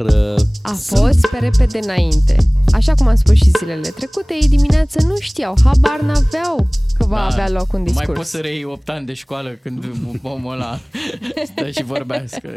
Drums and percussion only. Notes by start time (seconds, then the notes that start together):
0.09 kick, cabasa
0.38 kick, mid tom, cabasa
0.55 cabasa
0.67 cabasa
0.95 mid tom, cabasa
1.11 kick, cabasa
1.24 cross-stick, cabasa
1.41 mid tom
1.54 cabasa
1.70 cabasa
1.83 cabasa
1.98 kick
2.12 cabasa
2.28 cabasa
2.39 kick, cabasa
2.68 kick, cabasa
2.85 cabasa
2.98 cabasa
3.26 mid tom, cabasa
3.42 kick, cabasa
3.55 cross-stick, cabasa
3.85 cabasa
4.01 cabasa
4.13 cabasa
4.42 cabasa
4.59 cabasa
4.70 kick, cabasa
4.99 kick, mid tom, cabasa
5.16 cabasa
5.29 cabasa
5.57 mid tom, cabasa
5.73 kick, cabasa
5.86 cross-stick, cabasa
6.02 mid tom
6.15 cabasa
6.31 cabasa
6.44 cabasa
6.59 kick
6.73 cabasa
6.89 cabasa
7.01 kick, cabasa
7.30 kick, mid tom, cabasa
7.47 cabasa
7.60 cabasa
7.87 mid tom, cabasa
8.03 kick, cabasa
8.16 cross-stick, cabasa
8.46 cabasa
8.62 cabasa
8.75 cabasa
9.04 cabasa
9.20 cabasa